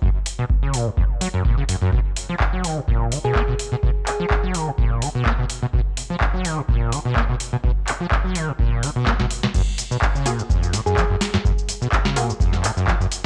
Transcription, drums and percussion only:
0.02 kick
0.26 open hi-hat
0.50 kick
0.74 open hi-hat
0.97 kick
1.21 open hi-hat
1.45 kick
1.69 open hi-hat
1.93 kick
2.16 open hi-hat
2.40 kick, clap
2.64 open hi-hat
2.88 kick
3.12 open hi-hat
3.35 kick, clap
3.59 open hi-hat
3.83 kick
4.07 clap, open hi-hat
4.30 kick, clap
4.54 open hi-hat
4.78 kick
5.02 open hi-hat
5.26 kick, clap
5.50 open hi-hat
5.73 kick
5.97 open hi-hat
6.21 kick, clap
6.45 open hi-hat
6.69 kick
6.92 open hi-hat
7.16 kick, clap
7.40 open hi-hat
7.64 kick
7.87 clap, open hi-hat
8.11 kick, clap
8.35 open hi-hat
8.59 kick
8.83 open hi-hat
9.07 kick, snare, clap
9.20 kick, snare
9.31 open hi-hat
9.43 snare
9.54 kick, crash, cabasa
9.78 open hi-hat, cabasa
9.92 cabasa
10.02 kick, clap, cabasa
10.15 cabasa
10.26 open hi-hat, cabasa
10.39 cabasa
10.50 kick, cabasa
10.63 cabasa
10.73 snare, open hi-hat, cabasa
10.87 cabasa
10.97 kick, clap, cabasa
11.21 snare, open hi-hat, cabasa
11.34 snare, cabasa
11.45 kick, cabasa
11.58 cabasa
11.69 open hi-hat, cabasa
11.82 cabasa
11.92 kick, clap, cabasa
12.05 snare, cabasa
12.16 open hi-hat, cabasa
12.30 cabasa
12.40 kick, cabasa
12.53 snare, cabasa
12.64 clap, open hi-hat, cabasa
12.77 cabasa
12.88 kick, clap, cabasa
13.01 cabasa
13.12 open hi-hat, cabasa

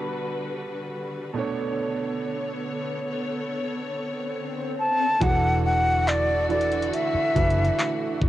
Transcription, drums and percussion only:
5.21 kick, closed hi-hat
6.08 clap, closed hi-hat
6.50 closed hi-hat
6.61 closed hi-hat
6.72 closed hi-hat
6.82 closed hi-hat
6.93 closed hi-hat
7.36 kick, closed hi-hat
7.50 closed hi-hat
7.64 closed hi-hat
7.79 clap, closed hi-hat
8.21 kick

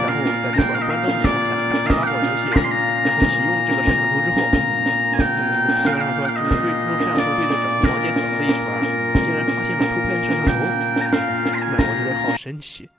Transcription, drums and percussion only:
0.09 snare
0.26 snare
0.58 concert bass drum, snare
1.08 snare
1.24 concert bass drum, snare
1.57 snare
1.74 snare
1.90 concert bass drum, snare
2.23 snare
2.56 concert bass drum, snare
3.05 snare
3.22 concert bass drum, snare
3.71 snare
3.87 concert bass drum, snare
4.37 snare
4.53 concert bass drum, snare
4.86 snare
5.19 concert bass drum, snare
5.36 snare
5.52 snare
5.69 snare
5.85 snare
6.51 concert bass drum, snare
7.00 snare
7.17 snare
7.34 snare
7.51 snare
7.67 snare
7.83 concert bass drum, snare
8.00 snare
8.16 snare
8.33 snare
8.49 snare
8.82 snare
9.15 concert bass drum, snare
9.48 snare
9.81 snare
10.14 snare
10.30 snare
10.47 concert bass drum, snare
10.63 snare
10.80 snare
10.96 snare
11.13 snare
11.46 snare
11.79 concert bass drum, snare
12.28 snare

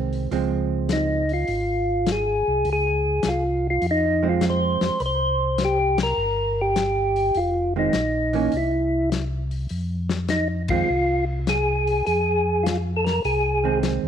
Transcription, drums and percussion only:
0.13 open hi-hat
0.32 open hi-hat
0.89 snare, closed hi-hat
1.29 open hi-hat
1.47 open hi-hat
2.06 snare, closed hi-hat
2.65 open hi-hat
3.23 snare, closed hi-hat
3.82 open hi-hat
4.41 snare, closed hi-hat
4.81 snare, open hi-hat
5.00 open hi-hat
5.58 snare, closed hi-hat
5.98 snare, ride
6.76 snare, closed hi-hat
7.16 open hi-hat
7.34 open hi-hat
7.93 snare, closed hi-hat
8.33 open hi-hat
8.52 open hi-hat
9.12 snare, closed hi-hat
9.51 open hi-hat
9.69 open hi-hat
10.09 snare
10.28 snare, closed hi-hat
10.68 kick, ride
11.47 snare, closed hi-hat
11.87 open hi-hat
12.06 open hi-hat
12.66 snare, closed hi-hat
13.06 snare, open hi-hat
13.25 open hi-hat
13.83 snare, closed hi-hat

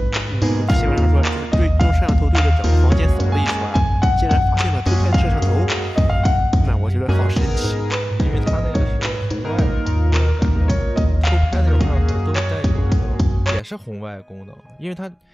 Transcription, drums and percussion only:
0.14 clap, closed hi-hat
0.42 open hi-hat
0.70 kick, closed hi-hat
0.98 closed hi-hat
1.25 clap, closed hi-hat
1.53 kick, closed hi-hat
1.81 kick, closed hi-hat
2.09 kick, closed hi-hat
2.36 clap, closed hi-hat
2.64 open hi-hat
2.92 kick, closed hi-hat
3.20 closed hi-hat
3.47 clap, closed hi-hat
3.75 kick, closed hi-hat
4.03 kick, closed hi-hat
4.31 kick, closed hi-hat
4.59 clap, closed hi-hat
4.86 open hi-hat
5.14 kick, closed hi-hat
5.42 closed hi-hat
5.70 clap, closed hi-hat
5.98 kick, closed hi-hat
6.25 kick, closed hi-hat
6.53 kick, closed hi-hat
7.36 kick, closed hi-hat, crash
7.64 closed hi-hat
7.92 clap, closed hi-hat
8.20 kick, closed hi-hat
8.47 kick, closed hi-hat
8.75 kick, closed hi-hat
9.03 clap, closed hi-hat
9.30 closed hi-hat
9.59 kick, closed hi-hat
9.86 closed hi-hat
10.14 clap, closed hi-hat
10.42 kick, closed hi-hat
10.70 kick, closed hi-hat
10.97 kick, closed hi-hat
11.25 clap, closed hi-hat
11.53 closed hi-hat
11.81 kick, closed hi-hat
12.09 closed hi-hat
12.36 clap, closed hi-hat
12.64 kick, closed hi-hat
12.92 kick, closed hi-hat
13.19 kick, closed hi-hat
13.47 clap, closed hi-hat

